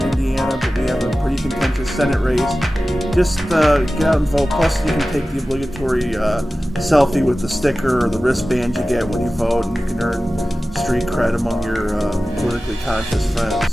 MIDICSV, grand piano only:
0, 0, Header, 1, 2, 480
1, 0, Start_track
1, 0, Tempo, 500000
1, 1081, Time_signature, 4, 2, 24, 8
1, 13129, End_track
2, 0, Start_track
2, 0, Title_t, "Grand piano"
2, 0, Program_c, 0, 0
2, 2, Note_on_c, 0, 56, 70
2, 4, Note_on_c, 0, 58, 65
2, 7, Note_on_c, 0, 61, 66
2, 10, Note_on_c, 0, 63, 77
2, 331, Note_off_c, 0, 56, 0
2, 332, Note_off_c, 0, 58, 0
2, 334, Note_off_c, 0, 61, 0
2, 335, Note_off_c, 0, 63, 0
2, 360, Note_on_c, 0, 56, 93
2, 363, Note_on_c, 0, 58, 85
2, 365, Note_on_c, 0, 61, 86
2, 368, Note_on_c, 0, 63, 100
2, 468, Note_off_c, 0, 56, 0
2, 469, Note_off_c, 0, 58, 0
2, 470, Note_off_c, 0, 61, 0
2, 472, Note_off_c, 0, 63, 0
2, 726, Note_on_c, 0, 56, 93
2, 728, Note_on_c, 0, 58, 83
2, 732, Note_on_c, 0, 61, 84
2, 734, Note_on_c, 0, 63, 101
2, 1053, Note_off_c, 0, 56, 0
2, 1054, Note_off_c, 0, 58, 0
2, 1056, Note_off_c, 0, 61, 0
2, 1057, Note_off_c, 0, 63, 0
2, 1077, Note_on_c, 0, 54, 86
2, 1080, Note_on_c, 0, 58, 80
2, 1082, Note_on_c, 0, 61, 83
2, 1083, Note_on_c, 0, 65, 99
2, 1186, Note_off_c, 0, 54, 0
2, 1188, Note_off_c, 0, 58, 0
2, 1189, Note_off_c, 0, 61, 0
2, 1189, Note_off_c, 0, 65, 0
2, 1443, Note_on_c, 0, 54, 73
2, 1447, Note_on_c, 0, 58, 68
2, 1450, Note_on_c, 0, 61, 66
2, 1452, Note_on_c, 0, 65, 82
2, 1895, Note_off_c, 0, 54, 0
2, 1897, Note_off_c, 0, 58, 0
2, 1898, Note_off_c, 0, 61, 0
2, 1899, Note_off_c, 0, 65, 0
2, 1922, Note_on_c, 0, 54, 71
2, 1924, Note_on_c, 0, 58, 64
2, 1928, Note_on_c, 0, 61, 64
2, 1931, Note_on_c, 0, 65, 81
2, 2251, Note_off_c, 0, 54, 0
2, 2252, Note_off_c, 0, 58, 0
2, 2254, Note_off_c, 0, 61, 0
2, 2256, Note_off_c, 0, 65, 0
2, 2276, Note_on_c, 0, 54, 94
2, 2280, Note_on_c, 0, 58, 85
2, 2280, Note_on_c, 0, 61, 86
2, 2284, Note_on_c, 0, 65, 102
2, 2386, Note_off_c, 0, 54, 0
2, 2388, Note_off_c, 0, 58, 0
2, 2388, Note_off_c, 0, 61, 0
2, 2390, Note_off_c, 0, 65, 0
2, 2642, Note_on_c, 0, 54, 93
2, 2643, Note_on_c, 0, 58, 87
2, 2648, Note_on_c, 0, 61, 84
2, 2649, Note_on_c, 0, 65, 102
2, 2971, Note_off_c, 0, 54, 0
2, 2972, Note_off_c, 0, 58, 0
2, 2974, Note_off_c, 0, 61, 0
2, 2975, Note_off_c, 0, 65, 0
2, 2999, Note_on_c, 0, 56, 90
2, 3001, Note_on_c, 0, 58, 79
2, 3004, Note_on_c, 0, 61, 82
2, 3006, Note_on_c, 0, 63, 96
2, 3107, Note_off_c, 0, 56, 0
2, 3108, Note_off_c, 0, 58, 0
2, 3110, Note_off_c, 0, 61, 0
2, 3111, Note_off_c, 0, 63, 0
2, 3362, Note_on_c, 0, 56, 75
2, 3364, Note_on_c, 0, 58, 68
2, 3367, Note_on_c, 0, 61, 69
2, 3370, Note_on_c, 0, 63, 80
2, 3814, Note_off_c, 0, 56, 0
2, 3815, Note_off_c, 0, 58, 0
2, 3816, Note_off_c, 0, 61, 0
2, 3818, Note_off_c, 0, 63, 0
2, 3843, Note_on_c, 0, 56, 71
2, 3845, Note_on_c, 0, 58, 66
2, 3847, Note_on_c, 0, 61, 65
2, 3850, Note_on_c, 0, 63, 81
2, 4172, Note_off_c, 0, 56, 0
2, 4173, Note_off_c, 0, 58, 0
2, 4174, Note_off_c, 0, 61, 0
2, 4175, Note_off_c, 0, 63, 0
2, 4321, Note_on_c, 0, 56, 89
2, 4323, Note_on_c, 0, 58, 81
2, 4327, Note_on_c, 0, 61, 83
2, 4330, Note_on_c, 0, 63, 100
2, 4421, Note_off_c, 0, 56, 0
2, 4422, Note_off_c, 0, 58, 0
2, 4424, Note_off_c, 0, 61, 0
2, 4425, Note_off_c, 0, 63, 0
2, 4435, Note_on_c, 0, 56, 92
2, 4438, Note_on_c, 0, 58, 84
2, 4651, Note_off_c, 0, 56, 0
2, 4652, Note_off_c, 0, 58, 0
2, 4679, Note_on_c, 0, 56, 88
2, 4681, Note_on_c, 0, 58, 81
2, 4684, Note_on_c, 0, 61, 82
2, 4686, Note_on_c, 0, 66, 96
2, 4893, Note_off_c, 0, 56, 0
2, 4894, Note_off_c, 0, 58, 0
2, 4895, Note_off_c, 0, 61, 0
2, 4896, Note_off_c, 0, 66, 0
2, 4915, Note_on_c, 0, 54, 77
2, 4924, Note_on_c, 0, 65, 88
2, 5025, Note_off_c, 0, 54, 0
2, 5030, Note_off_c, 0, 65, 0
2, 5284, Note_on_c, 0, 54, 66
2, 5286, Note_on_c, 0, 58, 58
2, 5288, Note_on_c, 0, 61, 60
2, 5292, Note_on_c, 0, 65, 69
2, 5735, Note_off_c, 0, 54, 0
2, 5736, Note_off_c, 0, 58, 0
2, 5737, Note_off_c, 0, 61, 0
2, 5739, Note_off_c, 0, 65, 0
2, 5760, Note_on_c, 0, 54, 62
2, 5762, Note_on_c, 0, 58, 59
2, 5765, Note_on_c, 0, 61, 57
2, 5770, Note_on_c, 0, 65, 70
2, 6090, Note_off_c, 0, 54, 0
2, 6091, Note_off_c, 0, 58, 0
2, 6093, Note_off_c, 0, 61, 0
2, 6095, Note_off_c, 0, 65, 0
2, 6116, Note_on_c, 0, 54, 84
2, 6117, Note_on_c, 0, 58, 75
2, 6121, Note_on_c, 0, 61, 76
2, 6123, Note_on_c, 0, 65, 91
2, 6226, Note_off_c, 0, 54, 0
2, 6226, Note_off_c, 0, 58, 0
2, 6228, Note_off_c, 0, 61, 0
2, 6229, Note_off_c, 0, 65, 0
2, 6480, Note_on_c, 0, 54, 82
2, 6484, Note_on_c, 0, 58, 73
2, 6486, Note_on_c, 0, 61, 75
2, 6489, Note_on_c, 0, 65, 89
2, 6810, Note_off_c, 0, 54, 0
2, 6812, Note_off_c, 0, 58, 0
2, 6813, Note_off_c, 0, 61, 0
2, 6815, Note_off_c, 0, 65, 0
2, 6835, Note_on_c, 0, 56, 78
2, 6839, Note_on_c, 0, 58, 71
2, 6841, Note_on_c, 0, 61, 72
2, 6843, Note_on_c, 0, 63, 88
2, 6945, Note_off_c, 0, 56, 0
2, 6947, Note_off_c, 0, 58, 0
2, 6948, Note_off_c, 0, 61, 0
2, 6949, Note_off_c, 0, 63, 0
2, 7201, Note_on_c, 0, 56, 66
2, 7204, Note_on_c, 0, 58, 61
2, 7205, Note_on_c, 0, 61, 59
2, 7207, Note_on_c, 0, 63, 74
2, 7654, Note_off_c, 0, 56, 0
2, 7655, Note_off_c, 0, 58, 0
2, 7656, Note_off_c, 0, 61, 0
2, 7656, Note_off_c, 0, 63, 0
2, 7679, Note_on_c, 0, 56, 64
2, 7682, Note_on_c, 0, 58, 60
2, 7685, Note_on_c, 0, 61, 58
2, 7689, Note_on_c, 0, 63, 71
2, 8010, Note_off_c, 0, 56, 0
2, 8011, Note_off_c, 0, 58, 0
2, 8013, Note_off_c, 0, 61, 0
2, 8015, Note_off_c, 0, 63, 0
2, 8034, Note_on_c, 0, 56, 83
2, 8036, Note_on_c, 0, 58, 78
2, 8038, Note_on_c, 0, 61, 76
2, 8042, Note_on_c, 0, 63, 91
2, 8145, Note_off_c, 0, 56, 0
2, 8146, Note_off_c, 0, 58, 0
2, 8146, Note_off_c, 0, 61, 0
2, 8149, Note_off_c, 0, 63, 0
2, 8401, Note_on_c, 0, 56, 81
2, 8403, Note_on_c, 0, 58, 76
2, 8407, Note_on_c, 0, 61, 75
2, 8408, Note_on_c, 0, 63, 90
2, 8731, Note_off_c, 0, 56, 0
2, 8732, Note_off_c, 0, 58, 0
2, 8734, Note_off_c, 0, 61, 0
2, 8734, Note_off_c, 0, 63, 0
2, 8758, Note_on_c, 0, 54, 78
2, 8761, Note_on_c, 0, 58, 75
2, 8764, Note_on_c, 0, 61, 72
2, 8766, Note_on_c, 0, 65, 89
2, 8867, Note_off_c, 0, 54, 0
2, 8868, Note_off_c, 0, 58, 0
2, 8870, Note_off_c, 0, 61, 0
2, 8871, Note_off_c, 0, 65, 0
2, 9124, Note_on_c, 0, 54, 69
2, 9127, Note_on_c, 0, 58, 61
2, 9127, Note_on_c, 0, 61, 61
2, 9129, Note_on_c, 0, 65, 73
2, 9575, Note_off_c, 0, 54, 0
2, 9577, Note_off_c, 0, 58, 0
2, 9577, Note_off_c, 0, 61, 0
2, 9578, Note_off_c, 0, 65, 0
2, 9602, Note_on_c, 0, 54, 65
2, 9604, Note_on_c, 0, 58, 58
2, 9607, Note_on_c, 0, 61, 61
2, 9610, Note_on_c, 0, 65, 73
2, 9931, Note_off_c, 0, 54, 0
2, 9932, Note_off_c, 0, 58, 0
2, 9934, Note_off_c, 0, 61, 0
2, 9935, Note_off_c, 0, 65, 0
2, 9959, Note_on_c, 0, 54, 84
2, 9962, Note_on_c, 0, 58, 78
2, 9964, Note_on_c, 0, 61, 78
2, 9966, Note_on_c, 0, 65, 93
2, 10067, Note_off_c, 0, 54, 0
2, 10069, Note_off_c, 0, 58, 0
2, 10070, Note_off_c, 0, 61, 0
2, 10071, Note_off_c, 0, 65, 0
2, 10323, Note_on_c, 0, 54, 83
2, 10326, Note_on_c, 0, 58, 77
2, 10329, Note_on_c, 0, 61, 76
2, 10331, Note_on_c, 0, 65, 91
2, 10652, Note_off_c, 0, 54, 0
2, 10653, Note_off_c, 0, 58, 0
2, 10655, Note_off_c, 0, 61, 0
2, 10656, Note_off_c, 0, 65, 0
2, 10673, Note_on_c, 0, 56, 82
2, 10675, Note_on_c, 0, 58, 74
2, 10677, Note_on_c, 0, 61, 72
2, 10681, Note_on_c, 0, 63, 91
2, 10784, Note_off_c, 0, 56, 0
2, 10785, Note_off_c, 0, 58, 0
2, 10786, Note_off_c, 0, 61, 0
2, 10788, Note_off_c, 0, 63, 0
2, 11040, Note_on_c, 0, 56, 67
2, 11042, Note_on_c, 0, 58, 62
2, 11046, Note_on_c, 0, 61, 62
2, 11049, Note_on_c, 0, 63, 76
2, 11493, Note_off_c, 0, 56, 0
2, 11494, Note_off_c, 0, 58, 0
2, 11496, Note_off_c, 0, 61, 0
2, 11498, Note_off_c, 0, 63, 0
2, 11524, Note_on_c, 0, 56, 66
2, 11526, Note_on_c, 0, 58, 62
2, 11529, Note_on_c, 0, 61, 60
2, 11531, Note_on_c, 0, 63, 72
2, 11852, Note_off_c, 0, 56, 0
2, 11853, Note_off_c, 0, 58, 0
2, 11855, Note_off_c, 0, 61, 0
2, 11856, Note_off_c, 0, 63, 0
2, 11875, Note_on_c, 0, 56, 88
2, 11876, Note_on_c, 0, 58, 78
2, 11879, Note_on_c, 0, 61, 78
2, 11881, Note_on_c, 0, 63, 96
2, 11985, Note_off_c, 0, 56, 0
2, 11986, Note_off_c, 0, 58, 0
2, 11987, Note_off_c, 0, 61, 0
2, 11988, Note_off_c, 0, 63, 0
2, 12596, Note_on_c, 0, 54, 88
2, 12597, Note_on_c, 0, 58, 80
2, 12600, Note_on_c, 0, 61, 82
2, 12601, Note_on_c, 0, 65, 95
2, 12706, Note_off_c, 0, 54, 0
2, 12706, Note_off_c, 0, 58, 0
2, 12708, Note_off_c, 0, 61, 0
2, 12708, Note_off_c, 0, 65, 0
2, 12962, Note_on_c, 0, 54, 75
2, 12966, Note_on_c, 0, 58, 68
2, 12968, Note_on_c, 0, 61, 69
2, 12969, Note_on_c, 0, 65, 81
2, 13129, Note_off_c, 0, 54, 0
2, 13129, Note_off_c, 0, 58, 0
2, 13129, Note_off_c, 0, 61, 0
2, 13129, Note_off_c, 0, 65, 0
2, 13129, End_track
0, 0, End_of_file